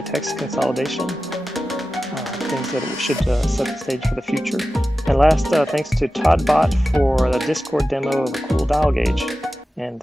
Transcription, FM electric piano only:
0.53 0.96 B3 medium
0.53 0.96 C#4 medium
0.53 0.96 D#4 medium
0.53 0.96 A#4 medium
1.00 1.07 B3 medium
1.00 1.07 C#4 medium
1.00 1.07 D#4 medium
1.00 1.07 A#4 medium
1.56 1.67 B3 medium
1.56 1.67 C#4 medium
1.56 1.67 D#4 medium
1.56 1.67 A#4 loud
1.70 1.84 B3 medium
1.70 1.84 C#4 medium
1.70 1.84 D#4 medium
1.70 1.84 A#4 medium
2.40 2.73 B3 medium
2.40 2.73 C#4 medium
2.40 2.73 D#4 medium
2.40 2.73 A#4 medium
3.43 3.54 G#3 medium
3.43 3.54 A#3 medium
3.43 3.54 C4 medium
3.43 3.54 G4 loud
3.58 3.71 G#3 medium
3.58 3.71 A#3 medium
3.58 3.71 C4 medium
3.58 3.71 G4 medium
4.28 4.71 G#3 medium
4.28 4.71 A#3 medium
4.28 4.71 C4 medium
4.28 4.71 G4 medium
4.75 4.82 G#3 medium
4.75 4.82 A#3 medium
4.75 4.82 C4 medium
4.75 4.82 G4 medium
5.31 5.42 G#3 medium
5.31 5.42 A#3 medium
5.31 5.42 C4 medium
5.31 5.42 G4 loud
5.45 5.59 G#3 medium
5.45 5.59 A#3 medium
5.45 5.59 C4 medium
5.45 5.59 G4 loud
6.16 6.59 G#3 medium
6.16 6.59 A#3 medium
6.16 6.59 C4 medium
6.16 6.59 G4 medium
6.62 6.70 G#3 medium
6.62 6.70 A#3 medium
6.62 6.70 C4 medium
6.62 6.70 G4 loud
7.18 7.29 B3 medium
7.18 7.29 C#4 medium
7.18 7.29 D#4 medium
7.18 7.29 A#4 loud
7.33 7.46 B3 medium
7.33 7.46 C#4 medium
7.33 7.46 D#4 medium
7.33 7.46 A#4 loud
8.03 8.46 B3 medium
8.03 8.47 C#4 medium
8.03 8.47 D#4 medium
8.03 8.46 A#4 medium
8.50 8.57 B3 medium
8.50 8.57 C#4 medium
8.50 8.57 D#4 medium
8.50 8.57 A#4 loud
9.06 9.17 B3 medium
9.06 9.17 C#4 medium
9.06 9.17 D#4 medium
9.06 9.17 A#4 loud
9.20 9.34 B3 medium
9.20 9.34 C#4 medium
9.20 9.34 D#4 medium
9.20 9.34 A#4 medium

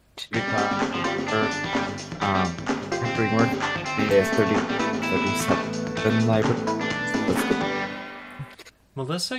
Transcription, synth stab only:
1.04 1.17 F4 medium
1.04 1.17 G4 medium
1.04 1.17 C5 loud
2.92 3.05 F4 medium
2.92 3.05 G4 medium
2.92 3.05 C5 loud
4.79 4.92 E4 loud
4.79 4.92 A4 medium
4.79 4.92 B4 loud
6.67 6.80 E4 medium
6.67 6.80 A4 medium
6.67 6.80 B4 loud
7.14 7.27 E4 medium
7.14 7.27 A4 medium
7.14 7.27 B4 medium
7.61 7.79 D4 medium
7.61 7.79 G4 medium
7.61 7.79 B4 loud

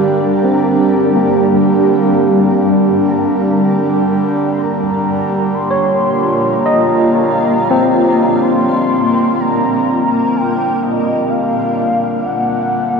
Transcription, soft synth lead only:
0.00 0.80 F5 loud
0.81 1.78 G5 loud
1.77 2.72 F5 loud
2.71 3.09 D5 medium
3.08 3.20 G5 medium
3.18 3.65 F5 medium
3.64 4.53 G5 loud
4.52 4.63 C6 medium
4.62 5.56 A#5 loud
5.54 6.54 C6 loud
6.52 8.44 A#5 loud
8.42 9.42 C6 loud
9.40 10.37 A#5 loud
10.36 10.84 G5 loud
10.82 11.31 D#5 medium
11.30 12.24 F5 medium
12.25 12.99 F#5 medium

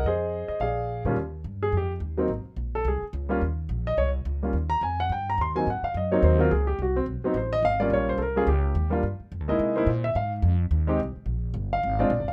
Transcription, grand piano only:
0.06 0.58 G#4 medium
0.06 0.58 C5 medium
0.06 0.47 D#5 medium
0.48 0.59 D#5 medium
0.61 1.14 G#4 medium
0.61 1.14 D5 medium
0.61 1.02 F5 medium
1.05 1.16 D#2 medium
1.05 1.16 G3 medium
1.05 1.16 A#3 medium
1.05 1.16 C#4 medium
1.05 1.17 F4 medium
1.63 1.73 G#4 medium
1.77 1.91 G4 medium
2.17 2.28 F#3 medium
2.17 2.28 A#3 medium
2.17 2.29 C4 medium
2.17 2.29 D#4 medium
2.75 2.86 A4 medium
2.88 3.03 G#4 medium
3.29 3.40 G3 medium
3.29 3.40 A#3 medium
3.29 3.41 C#4 medium
3.29 3.41 F4 medium
3.87 3.98 D#5 medium
3.98 4.08 C#5 medium
4.43 4.53 G3 medium
4.43 4.53 A#3 soft
4.43 4.54 C#4 medium
4.43 4.54 F4 medium
4.70 4.81 A#5 loud
4.83 4.99 G#5 medium
5.00 5.11 F#5 medium
5.12 5.27 G5 medium
5.30 5.39 A#5 medium
5.41 5.56 C6 medium
5.55 5.66 F#3 medium
5.55 5.66 A#3 medium
5.55 5.66 C4 medium
5.55 5.67 D#4 medium
5.55 5.67 G#5 medium
5.70 5.84 F#5 medium
5.84 5.95 F5 medium
5.97 6.12 D#5 medium
6.12 6.37 F#3 medium
6.12 6.38 A#3 medium
6.12 6.38 C4 medium
6.12 6.39 D#4 medium
6.12 6.23 C#5 medium
6.24 6.39 C5 medium
6.39 6.49 F#3 medium
6.39 6.50 A#3 medium
6.39 6.50 C4 medium
6.39 6.50 F4 medium
6.39 6.51 A#4 medium
6.51 6.67 G#4 medium
6.67 6.78 G4 medium
6.82 6.96 F#4 medium
6.96 7.03 C4 medium
7.24 7.34 F#3 medium
7.24 7.35 B3 medium
7.24 7.35 C4 medium
7.24 7.35 D#4 medium
7.37 7.52 C5 medium
7.53 7.63 D#5 loud
7.65 7.80 F5 loud
7.80 8.17 G3 medium
7.80 8.17 A#3 medium
7.80 8.18 C#4 medium
7.80 8.18 F4 medium
7.80 7.91 D5 medium
7.93 8.08 C#5 medium
8.09 8.20 C5 medium
8.18 8.20 A4 medium
8.18 8.37 A#4 medium
8.36 8.46 G3 medium
8.36 8.46 A#3 medium
8.36 8.47 C#4 medium
8.36 8.47 F4 medium
8.36 8.48 G#4 medium
8.48 8.89 G4 medium
8.90 9.01 G3 medium
8.90 9.02 A#3 medium
8.90 9.02 D4 medium
8.90 9.02 F4 medium
9.48 9.74 G#3 medium
9.48 9.74 A#3 medium
9.48 9.75 D#4 medium
9.48 9.75 E4 medium
9.48 9.75 D#5 medium
9.76 9.86 G#3 medium
9.76 9.86 A#3 medium
9.76 9.87 D#4 medium
9.76 9.87 E4 medium
9.76 10.02 C5 medium
10.04 10.15 E5 medium
10.16 10.32 F5 medium
10.87 10.98 G#3 medium
10.87 10.98 C4 medium
10.87 10.98 D#4 medium
10.87 10.99 G4 medium
11.73 11.98 F5 medium
11.99 12.09 G#3 medium
11.99 12.10 C4 medium
11.99 12.10 D4 medium
11.99 12.11 F4 medium
11.99 12.26 D5 medium
12.28 12.32 F5 medium

